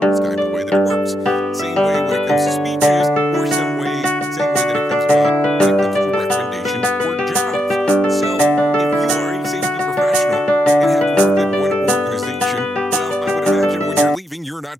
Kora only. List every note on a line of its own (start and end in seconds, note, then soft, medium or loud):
0.00 0.70 G2 medium
0.00 1.51 A3 medium
0.00 0.66 D4 medium
0.00 0.73 E4 medium
0.00 1.08 G4 medium
0.37 1.48 D5 medium
0.72 2.87 G2 medium
0.90 1.94 A4 medium
1.26 3.12 B3 medium
1.26 2.67 G4 medium
1.59 2.63 E5 medium
1.76 2.34 G3 medium
1.94 3.16 A4 medium
2.12 3.35 B4 medium
2.29 2.81 D3 medium
2.47 3.06 C#5 medium
2.82 5.08 D3 medium
3.00 4.39 D4 medium
3.16 4.48 A4 medium
3.34 4.91 E4 medium
3.51 3.85 F#4 medium
3.85 4.03 F#4 medium
4.04 4.21 F#4 medium
4.21 4.55 F#4 medium
4.39 4.91 D4 medium
4.55 5.66 F#4 medium
4.75 6.06 A4 medium
4.91 6.59 D4 medium
5.09 5.65 D3 medium
5.25 6.81 E4 medium
5.44 6.65 B4 medium
5.60 7.86 G2 medium
5.79 7.18 G4 medium
5.95 7.06 D5 medium
6.13 7.45 A4 medium
6.30 6.83 B3 medium
6.65 6.99 B4 medium
6.83 7.35 B3 medium
7.00 8.23 B4 medium
7.19 7.70 G4 medium
7.35 9.22 B3 medium
7.53 8.64 D5 medium
7.70 9.15 G4 medium
7.88 8.44 G2 medium
8.04 8.73 A4 medium
8.23 9.26 E5 medium
8.39 10.65 D3 medium
8.58 9.97 D4 medium
8.74 10.06 A4 medium
8.92 10.49 E4 medium
9.09 9.44 F#4 medium
9.44 9.62 F#4 medium
9.62 9.79 F#4 medium
9.79 10.13 F#4 medium
9.97 10.47 D4 medium
10.13 11.23 F#4 medium
10.32 11.64 A4 medium
10.48 12.16 D4 medium
10.66 11.24 D3 medium
10.83 12.39 E4 medium
11.01 12.22 B4 medium
11.17 13.45 G2 medium
11.37 12.75 G4 medium
11.53 12.64 D5 medium
11.71 13.03 A4 medium
11.88 12.41 B3 medium
12.22 12.57 B4 medium
12.41 12.92 B3 medium
12.57 13.80 B4 medium
12.76 13.27 G4 medium
12.92 14.15 B3 medium
13.11 14.15 D5 medium
13.27 14.15 G4 medium
13.46 14.03 G2 medium
13.63 14.15 A4 medium
13.80 14.15 E5 medium
13.97 14.15 D3 medium